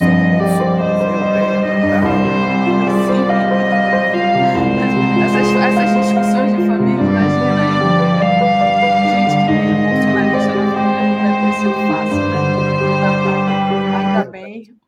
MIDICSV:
0, 0, Header, 1, 4, 480
1, 0, Start_track
1, 0, Tempo, 831025
1, 1187, Time_signature, 12, 3, 24, 8
1, 2632, Tempo, 814111
1, 5032, Tempo, 860832
1, 6472, Tempo, 906344
1, 8079, End_track
2, 0, Start_track
2, 0, Title_t, "Violin"
2, 0, Program_c, 0, 40
2, 0, Note_on_c, 0, 75, 58
2, 230, Note_on_c, 0, 74, 50
2, 239, Note_off_c, 0, 75, 0
2, 467, Note_off_c, 0, 74, 0
2, 471, Note_on_c, 0, 72, 47
2, 938, Note_off_c, 0, 72, 0
2, 947, Note_on_c, 0, 75, 51
2, 1187, Note_on_c, 0, 72, 54
2, 1196, Note_off_c, 0, 75, 0
2, 1660, Note_on_c, 0, 74, 54
2, 1668, Note_off_c, 0, 72, 0
2, 1903, Note_on_c, 0, 75, 63
2, 1912, Note_off_c, 0, 74, 0
2, 2391, Note_on_c, 0, 77, 62
2, 2400, Note_off_c, 0, 75, 0
2, 2629, Note_on_c, 0, 72, 62
2, 2638, Note_off_c, 0, 77, 0
2, 3835, Note_off_c, 0, 72, 0
2, 4079, Note_on_c, 0, 74, 70
2, 4788, Note_on_c, 0, 77, 66
2, 4797, Note_off_c, 0, 74, 0
2, 5510, Note_on_c, 0, 75, 54
2, 5519, Note_off_c, 0, 77, 0
2, 5991, Note_on_c, 0, 74, 51
2, 5999, Note_off_c, 0, 75, 0
2, 6231, Note_off_c, 0, 74, 0
2, 6235, Note_on_c, 0, 72, 51
2, 6930, Note_off_c, 0, 72, 0
2, 6935, Note_on_c, 0, 72, 57
2, 7672, Note_on_c, 0, 71, 42
2, 7680, Note_off_c, 0, 72, 0
2, 8079, Note_off_c, 0, 71, 0
2, 8079, End_track
3, 0, Start_track
3, 0, Title_t, "Grand piano"
3, 0, Program_c, 1, 0
3, 0, Control_c, 1, 64, 127
3, 0, Note_on_c, 1, 36, 32
3, 0, Note_on_c, 1, 43, 28
3, 0, Note_on_c, 1, 60, 29
3, 0, Note_on_c, 1, 63, 26
3, 0, Note_on_c, 1, 72, 31
3, 0, Note_on_c, 1, 75, 32
3, 64, Note_off_c, 1, 60, 0
3, 103, Note_off_c, 1, 63, 0
3, 103, Note_on_c, 1, 63, 33
3, 186, Note_off_c, 1, 43, 0
3, 231, Note_on_c, 1, 67, 35
3, 298, Note_off_c, 1, 63, 0
3, 346, Note_off_c, 1, 72, 0
3, 346, Note_on_c, 1, 72, 34
3, 422, Note_off_c, 1, 67, 0
3, 464, Note_off_c, 1, 75, 0
3, 464, Note_on_c, 1, 75, 35
3, 539, Note_off_c, 1, 72, 0
3, 580, Note_on_c, 1, 72, 33
3, 657, Note_off_c, 1, 75, 0
3, 702, Note_on_c, 1, 75, 37
3, 775, Note_off_c, 1, 72, 0
3, 821, Note_on_c, 1, 72, 35
3, 896, Note_off_c, 1, 75, 0
3, 933, Note_on_c, 1, 63, 34
3, 1016, Note_off_c, 1, 72, 0
3, 1056, Note_on_c, 1, 43, 29
3, 1132, Note_off_c, 1, 63, 0
3, 1160, Note_off_c, 1, 36, 0
3, 1169, Note_on_c, 1, 36, 43
3, 1182, Note_off_c, 1, 43, 0
3, 1197, Control_c, 1, 64, 0
3, 1277, Control_c, 1, 64, 127
3, 1296, Note_on_c, 1, 48, 30
3, 1418, Note_on_c, 1, 60, 32
3, 1494, Note_off_c, 1, 48, 0
3, 1538, Note_on_c, 1, 65, 33
3, 1614, Note_off_c, 1, 60, 0
3, 1657, Note_on_c, 1, 68, 31
3, 1734, Note_off_c, 1, 65, 0
3, 1784, Note_on_c, 1, 72, 39
3, 1854, Note_off_c, 1, 68, 0
3, 1902, Note_on_c, 1, 77, 42
3, 1979, Note_off_c, 1, 72, 0
3, 2026, Note_on_c, 1, 72, 38
3, 2100, Note_off_c, 1, 77, 0
3, 2149, Note_on_c, 1, 77, 40
3, 2223, Note_off_c, 1, 72, 0
3, 2268, Note_on_c, 1, 72, 42
3, 2345, Note_off_c, 1, 77, 0
3, 2388, Note_on_c, 1, 65, 29
3, 2463, Note_off_c, 1, 72, 0
3, 2510, Note_on_c, 1, 48, 32
3, 2581, Note_off_c, 1, 65, 0
3, 2599, Note_off_c, 1, 36, 0
3, 2629, Note_on_c, 1, 36, 39
3, 2702, Note_off_c, 1, 48, 0
3, 2753, Note_on_c, 1, 60, 33
3, 2868, Note_on_c, 1, 48, 31
3, 2943, Note_off_c, 1, 60, 0
3, 2984, Note_on_c, 1, 65, 35
3, 3060, Note_off_c, 1, 48, 0
3, 3097, Note_on_c, 1, 68, 43
3, 3176, Note_off_c, 1, 65, 0
3, 3216, Note_on_c, 1, 72, 38
3, 3293, Note_off_c, 1, 68, 0
3, 3345, Note_on_c, 1, 77, 42
3, 3413, Note_off_c, 1, 72, 0
3, 3458, Note_on_c, 1, 72, 39
3, 3540, Note_off_c, 1, 77, 0
3, 3581, Note_on_c, 1, 77, 41
3, 3660, Note_off_c, 1, 72, 0
3, 3704, Note_on_c, 1, 72, 38
3, 3783, Note_off_c, 1, 77, 0
3, 3821, Note_on_c, 1, 65, 36
3, 3905, Note_off_c, 1, 72, 0
3, 3951, Note_on_c, 1, 48, 30
3, 4022, Note_off_c, 1, 65, 0
3, 4053, Note_off_c, 1, 36, 0
3, 4069, Note_on_c, 1, 43, 45
3, 4074, Note_off_c, 1, 48, 0
3, 4087, Control_c, 1, 64, 0
3, 4175, Control_c, 1, 64, 127
3, 4194, Note_on_c, 1, 50, 31
3, 4313, Note_on_c, 1, 59, 34
3, 4385, Note_off_c, 1, 50, 0
3, 4422, Note_on_c, 1, 62, 37
3, 4503, Note_off_c, 1, 59, 0
3, 4547, Note_on_c, 1, 67, 36
3, 4617, Note_off_c, 1, 62, 0
3, 4659, Note_on_c, 1, 71, 35
3, 4739, Note_off_c, 1, 67, 0
3, 4781, Note_on_c, 1, 74, 38
3, 4856, Note_off_c, 1, 71, 0
3, 4901, Note_on_c, 1, 71, 37
3, 4978, Note_off_c, 1, 74, 0
3, 5020, Note_on_c, 1, 74, 39
3, 5098, Note_off_c, 1, 71, 0
3, 5141, Note_on_c, 1, 71, 37
3, 5215, Note_off_c, 1, 74, 0
3, 5264, Note_on_c, 1, 62, 31
3, 5336, Note_off_c, 1, 71, 0
3, 5388, Note_on_c, 1, 50, 28
3, 5458, Note_off_c, 1, 62, 0
3, 5482, Note_off_c, 1, 43, 0
3, 5509, Note_off_c, 1, 50, 0
3, 5510, Note_on_c, 1, 44, 42
3, 5518, Control_c, 1, 64, 0
3, 5595, Control_c, 1, 64, 127
3, 5622, Note_on_c, 1, 51, 29
3, 5747, Note_on_c, 1, 60, 30
3, 5819, Note_off_c, 1, 51, 0
3, 5873, Note_on_c, 1, 67, 32
3, 5942, Note_off_c, 1, 60, 0
3, 5983, Note_on_c, 1, 72, 34
3, 6065, Note_off_c, 1, 67, 0
3, 6100, Note_on_c, 1, 67, 31
3, 6180, Note_off_c, 1, 72, 0
3, 6223, Note_on_c, 1, 79, 33
3, 6297, Note_off_c, 1, 67, 0
3, 6355, Note_on_c, 1, 72, 30
3, 6419, Note_off_c, 1, 79, 0
3, 6464, Note_on_c, 1, 79, 33
3, 6542, Note_off_c, 1, 72, 0
3, 6587, Note_on_c, 1, 72, 30
3, 6653, Note_off_c, 1, 79, 0
3, 6708, Note_on_c, 1, 67, 31
3, 6774, Note_off_c, 1, 72, 0
3, 6830, Note_on_c, 1, 51, 27
3, 6896, Note_off_c, 1, 67, 0
3, 6922, Note_off_c, 1, 44, 0
3, 6946, Note_off_c, 1, 51, 0
3, 6950, Note_on_c, 1, 43, 37
3, 6953, Control_c, 1, 64, 0
3, 7038, Control_c, 1, 64, 127
3, 7073, Note_on_c, 1, 50, 27
3, 7195, Note_on_c, 1, 55, 29
3, 7263, Note_off_c, 1, 50, 0
3, 7314, Note_on_c, 1, 67, 28
3, 7385, Note_off_c, 1, 55, 0
3, 7436, Note_on_c, 1, 74, 26
3, 7505, Note_off_c, 1, 67, 0
3, 7550, Note_on_c, 1, 67, 25
3, 7626, Note_off_c, 1, 74, 0
3, 7675, Note_on_c, 1, 79, 33
3, 7742, Note_off_c, 1, 67, 0
3, 7793, Note_on_c, 1, 67, 31
3, 7865, Note_off_c, 1, 79, 0
3, 7915, Note_on_c, 1, 79, 30
3, 7984, Note_off_c, 1, 67, 0
3, 8042, Note_on_c, 1, 67, 29
3, 8079, Note_off_c, 1, 43, 0
3, 8079, Note_off_c, 1, 67, 0
3, 8079, Note_off_c, 1, 79, 0
3, 8079, End_track
4, 0, Start_track
4, 0, Title_t, "Cello"
4, 0, Program_c, 2, 42
4, 0, Note_on_c, 2, 53, 40
4, 466, Note_off_c, 2, 53, 0
4, 470, Note_on_c, 2, 55, 44
4, 2608, Note_off_c, 2, 55, 0
4, 2637, Note_on_c, 2, 56, 52
4, 4057, Note_off_c, 2, 56, 0
4, 4072, Note_on_c, 2, 55, 41
4, 4305, Note_off_c, 2, 55, 0
4, 4309, Note_on_c, 2, 55, 50
4, 4544, Note_off_c, 2, 55, 0
4, 4555, Note_on_c, 2, 53, 48
4, 4787, Note_on_c, 2, 55, 44
4, 4795, Note_off_c, 2, 53, 0
4, 5503, Note_on_c, 2, 56, 45
4, 5511, Note_off_c, 2, 55, 0
4, 6941, Note_on_c, 2, 55, 38
4, 6949, Note_off_c, 2, 56, 0
4, 8079, Note_off_c, 2, 55, 0
4, 8079, End_track
0, 0, End_of_file